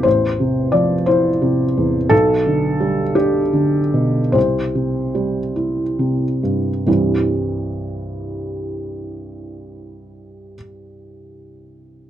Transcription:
X:1
M:6/8
L:1/8
Q:3/8=48
K:C
V:1 name="Felt piano"
c2 d c3 | A3 G3 | c4- c z | [C,,G,,E,G,CE]6- |
[C,,G,,E,G,CE]6 |]
V:2 name="Felt piano" clef=bass
[A,,,E,,] C, F, E C, E,, | B,,, D, G, D D, B,, | C,, C, G, E C, G,, | z6 |
z6 |]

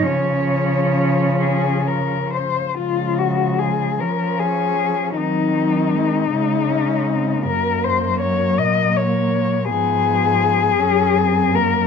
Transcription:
X:1
M:6/8
L:1/16
Q:3/8=52
K:Db
V:1 name="Cello"
d6 A2 B2 c2 | F2 G2 A2 B2 A4 | E12 | B2 c2 d2 e2 d4 |
A8- A2 B2 |]
V:2 name="Cello"
D8- D2 z2 | A,6 D6 | C6 A,2 D2 C2 | B,12 |
_C6 D2 =C2 B,2 |]
V:3 name="Cello" clef=bass
F,8- F,3 z | F,6 F,6 | G,2 G,2 A,2 A,6 | G,12 |
F,6 G,6 |]
V:4 name="Cello" clef=bass
D,8- D,3 z | D,6 F,6 | E,6 D,6 | G,,6 B,,6 |
A,,6 G,,6 |]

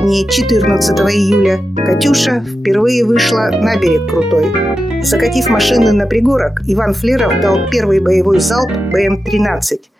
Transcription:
X:1
M:4/4
L:1/8
Q:"Swing" 1/4=174
K:Ebmix
V:1 name="Hollow-body jazz guitar"
d _c =c z2 d2 _c | d z6 z | z4 ^d ^c =B =A | B A G _G (3_F D F =F =G |
A c z6 | z B (3A G c d3 z | [K:Eb] [E,G,B,D] z [E,G,B,D] z4 z |]
V:2 name="Tonewheel organ"
z3 [F,A,CEG]3 z2 | z2 [_F,B,DEA]3 z3 | z2 [^F,^A,^C^D^E]3 z3 | z2 [G,B,DFG] z4 [A,CEFG]- |
[A,CEFG]2 z6 | z2 [B,CDFA]2 z4 | [K:Eb] z D E F G A2 z |]
V:3 name="Tonewheel organ" clef=bass
D,,2 C,,2 E,,2 G,,2 | _G,,2 A,,2 B,,2 C,2 | =B,,2 ^A,,2 ^F,,2 ^D,,2 | G,,2 (3F,, D,, B,,, C,,2 B,,,2 |
A,,,2 G,,,2 A,,,2 C,,2 | B,,,2 F,,2 E,,2 F,,2 | [K:Eb] E,,4 B,,,4 |]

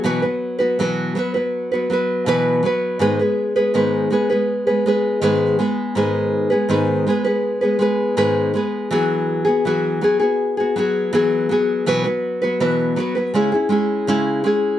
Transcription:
X:1
M:4/4
L:1/16
Q:1/4=81
K:G#phr
V:1 name="Nylon-string guitar"
[B,,E,F,B,FB] [F,B,FB]2 [F,B,FB] [B,,E,F,B,FB]2 [F,B,FB] [F,B,FB]2 [F,B,FB] [F,B,FB]2 [B,,E,F,B,FB]2 [F,B,FB]2 | [G,,D,G,B,GB] [G,B,GB]2 [G,B,GB] [G,,D,G,B,GB]2 [G,B,GB] [G,B,GB]2 [G,B,GB] [G,B,GB]2 [G,,D,G,B,GB]2 [G,B,GB]2 | [G,,D,G,B,GB]3 [G,B,GB] [G,,D,G,B,GB]2 [G,B,GB] [G,B,GB]2 [G,B,GB] [G,B,GB]2 [G,,D,G,B,GB]2 [G,B,GB]2 | [E,F,B,FG]3 [B,FG] [E,F,B,FG]2 [F,B,FG] [B,FG]2 [B,FG] [F,B,FG]2 [E,F,B,FG]2 [F,B,FG]2 |
[B,,E,F,B,FB] [F,B,FB]2 [F,B,FB] [B,,E,F,B,FB]2 [F,B,FB] [F,B,FB] [C,G,CEG] [CEG] [G,CEG]2 [C,G,CEG]2 [G,CEG]2 |]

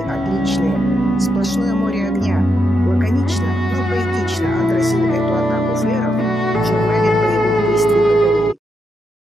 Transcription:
X:1
M:3/4
L:1/16
Q:1/4=84
K:A
V:1 name="Cello"
C4 B,4 C4 | B,6 F6 | E4 D4 A,2 F2 | A6 G6 |]
V:2 name="Harp"
[C,,G,B,Cc] =G, B, G, C B, G, C G, C B, ^E | F,, G, B, G, C B, G, C G, C B, E | B,,, A, B, A, D B, A, D A, D B, D | A,,, G, B, G, C B, G, C G, C B, E |]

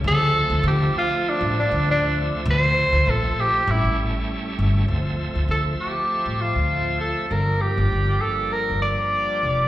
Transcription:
X:1
M:4/4
L:1/16
Q:"Swing 16ths" 1/4=99
K:Dm
V:1 name="Tenor saxophone"
A4 G2 F2 D2 D2 D2 z2 | c4 A2 G2 E2 z6 | z4 A2 G4 F4 A2 | B2 G4 A2 B2 d6 |]
V:2 name="Tonewheel organ"
[F,A,Ce]16- | [F,A,Ce]8 [G,A,^CE]8 | [F,A,Ce]16 | [F,G,B,D]16 |]
V:3 name="Upright bass" clef=bass
D,,3 D,, D,2 z3 A,,,2 D,,4- D,, | D,,3 D,, B,,,2 z2 A,,, A,,,2 z3 G,,,2 | D,,3 D,, D,2 z3 A,,,2 D,,4- D,, | G,,,3 G,,, G,,,2 z3 G,,,2 z3 F,,,2 |]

